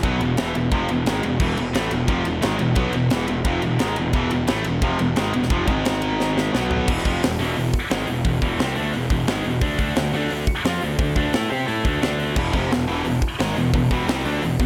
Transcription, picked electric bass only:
0.04 0.20 B1 loud
0.22 0.37 E1 medium
0.39 0.54 E1 loud
0.56 0.71 E1 medium
0.72 0.88 F1 loud
0.90 1.05 E1 medium
1.06 1.22 G#1 loud
1.24 1.39 E1 medium
1.40 1.56 E1 medium
1.58 1.74 E1 medium
1.75 1.91 A1 loud
1.93 2.08 E1 medium
2.08 2.24 F1 loud
2.26 2.42 E1 medium
2.43 2.59 G#1 loud
2.61 2.76 E1 medium
2.76 2.93 B1 loud
2.95 3.10 E1 medium
3.12 3.28 E1 medium
3.29 3.44 E1 medium
3.45 3.61 F1 medium
3.63 3.79 E1 medium
3.81 3.96 G#1 loud
3.98 4.13 E1 medium
4.14 4.30 E1 loud
4.32 4.47 E1 medium
4.50 4.65 A1 loud
4.66 4.82 E1 medium
4.82 4.98 F1 medium
5.00 5.16 E1 medium
5.18 5.33 G#1 loud
5.35 5.50 E1 medium
5.50 5.66 F1 loud
5.68 6.49 G#1 loud
6.54 6.86 B1 loud
6.88 7.04 E1 loud
7.06 7.21 F1 loud
7.23 7.38 E1 medium
7.41 7.56 E1 loud
7.57 7.73 E1 medium
7.91 8.07 G#1 loud
8.08 8.24 E1 medium
8.25 8.41 E1 medium
8.42 8.58 E1 loud
8.59 8.75 C2 loud
8.77 8.93 D2 loud
8.94 9.10 E1 medium
9.10 9.26 E1 medium
9.28 9.44 G#1 loud
9.46 9.61 E1 medium
9.62 9.78 D2 loud
9.79 9.95 D2 loud
9.96 10.12 D2 medium
10.14 10.30 D2 loud
10.31 10.47 D2 medium
10.65 10.81 F2 loud
10.83 10.98 D2 medium
10.99 11.15 D2 medium
11.16 11.32 D2 loud
11.34 11.50 A2 loud
11.52 11.67 C3 loud
11.68 11.84 A2 medium
11.85 12.01 D2 loud
12.03 12.34 D2 medium
12.37 12.52 E1 loud
12.54 12.70 F1 medium
12.72 12.87 E1 medium
12.88 13.04 E1 medium
13.06 13.21 E1 medium
13.40 13.55 G#1 loud
13.56 13.72 E1 medium
13.74 13.90 E1 medium
13.91 14.07 E1 loud
14.08 14.24 C2 loud
14.25 14.41 D2 loud
14.42 14.58 E1 medium
14.60 14.66 E1 medium

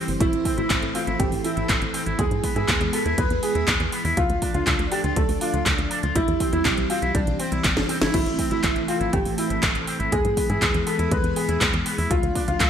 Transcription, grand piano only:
0.21 0.50 E4 loud
0.58 0.87 E4 medium
0.95 1.14 F4 medium
1.20 1.39 G4 medium
1.45 1.64 E4 medium
2.19 2.48 G#4 loud
2.56 2.85 G#4 medium
2.93 3.13 A4 medium
3.18 3.38 B4 medium
3.43 3.62 G#4 medium
4.17 4.46 F4 loud
4.54 4.84 F4 medium
4.92 5.11 G4 medium
5.16 5.36 A4 medium
5.41 5.61 F4 medium
6.16 6.45 E4 loud
6.53 6.82 E4 medium
6.90 7.09 F4 medium
7.15 7.34 D4 medium
7.40 7.59 C4 medium
8.14 8.43 E4 loud
8.51 8.80 E4 medium
8.88 9.08 F4 medium
9.13 9.33 G4 medium
9.38 9.57 E4 medium
10.12 10.42 G#4 loud
10.50 10.79 G#4 medium
10.87 11.06 A4 medium
11.12 11.31 B4 medium
11.36 11.56 G#4 medium
12.11 12.40 F4 loud
12.48 12.69 F4 medium

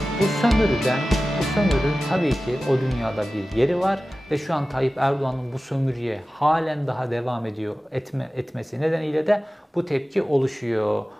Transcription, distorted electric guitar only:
0.00 0.19 E3 medium
0.00 0.19 A3 medium
0.00 0.21 D4 medium
0.00 0.21 A4 loud
0.20 0.48 E3 medium
0.20 0.37 A3 medium
0.20 0.36 D4 medium
0.20 0.33 A4 medium
0.34 0.50 A3 medium
0.34 0.51 D4 soft
0.34 0.51 A4 medium
0.49 1.08 E3 medium
0.49 0.97 A3 medium
0.49 0.96 D4 medium
0.49 0.94 A4 loud
0.95 1.09 A3 medium
0.95 1.11 D4 medium
0.95 1.11 A4 medium
1.10 1.39 E3 medium
1.10 1.40 A3 medium
1.10 1.42 D4 loud
1.10 1.42 A4 medium
1.40 1.69 E3 medium
1.40 1.55 A3 medium
1.40 1.56 D4 medium
1.40 1.54 A4 medium
1.55 muted distorted electric guitar stroke soft
1.70 2.16 E3 medium
1.70 1.87 A3 medium
1.70 1.87 D4 medium
1.70 1.84 A4 medium
1.85 2.16 A3 medium
1.85 2.16 D4 medium
1.85 2.15 A4 medium
2.16 muted distorted electric guitar stroke soft
2.30 2.59 E3 medium
2.30 2.60 A3 medium
2.30 2.61 D4 medium
2.30 2.62 A4 medium
2.60 2.89 E3 medium
2.60 2.77 A3 medium
2.60 2.76 D4 medium
2.60 2.73 A4 medium
2.75 2.89 A3 soft
2.75 2.91 D4 medium
2.75 2.89 A4 medium
2.90 3.48 A#3 medium
2.90 3.37 D4 loud
2.90 3.34 G4 loud
3.35 3.51 D4 medium
3.35 3.52 G4 medium
3.50 3.79 A#3 medium
3.50 3.80 D4 medium
3.50 3.82 G4 medium
3.80 4.08 A#3 medium
3.80 3.95 D4 medium
3.80 3.94 G4 medium
3.95 muted distorted electric guitar stroke soft
4.09 4.55 A#3 medium
4.09 4.26 D4 medium
4.09 4.23 G4 medium
4.24 4.55 D4 medium
4.24 4.55 G4 medium
4.56 muted distorted electric guitar stroke soft
4.70 4.99 A#3 medium
4.70 5.01 D4 medium
4.70 5.03 G4 medium
5.01 5.29 A#3 medium
5.01 5.17 D4 medium
5.01 5.15 G4 medium
5.16 5.31 D4 medium
5.16 5.29 G4 medium
5.30 5.88 G3 loud
5.30 5.76 C4 medium
5.30 5.75 E4 medium
5.30 5.73 G4 loud
5.74 5.90 C4 medium
5.74 5.91 E4 medium
5.74 5.92 G4 medium
5.90 6.18 G3 medium
5.90 6.20 C4 medium
5.90 6.21 E4 medium
5.90 6.22 G4 medium
6.20 6.49 G3 medium
6.20 6.36 C4 medium
6.20 6.35 E4 medium
6.20 6.35 G4 medium
6.36 muted distorted electric guitar stroke soft
6.50 6.96 C#4 medium
6.50 6.68 E4 medium
6.50 6.64 A4 medium
6.66 6.96 E4 soft
6.66 6.95 A4 medium
6.97 muted distorted electric guitar stroke soft
7.10 7.39 C#4 medium
7.10 7.40 E4 medium
7.10 7.42 A4 medium
7.40 7.69 C#4 medium
7.40 7.57 E4 medium
7.40 7.54 A4 medium
7.55 7.71 E4 medium
7.55 7.69 A4 medium

